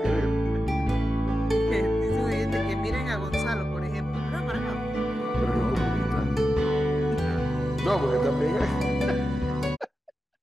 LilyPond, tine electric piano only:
\new Staff \with { instrumentName = "Tine electric piano" } { \time 4/4 \key d \major \tempo 4 = 74 a8 e'8 a4 e'8 a8 e'8 d8 | a8 d4 a8 d'8 a4 b,8 | d'8 b8 b,4 b8 fis8 b4 | }